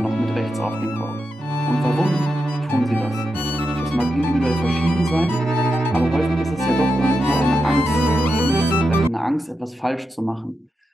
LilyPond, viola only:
\new Staff \with { instrumentName = "Viola" } { \time 6/8 \key d \major \tempo 4. = 93 cis'2~ cis'8 r8 | d'2. | cis'4. d'4. | b2. |
dis'4. e'4. | \key d \mixolydian c'16 e'16 c'16 e'16 c'16 e'16 d'16 c'16 d'16 c'16 d'16 c'16 | a16 b16 a16 b16 a16 b16 g16 b16 g16 b16 g16 b16 | }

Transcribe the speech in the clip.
noch mit rechts auf den Korb. Und warum tun sie das? Das mag individuell verschieden sein, aber häufig ist es ja doch irgendwo eine Angst, nicht zu treffen, eine Angst, etwas falsch zu machen.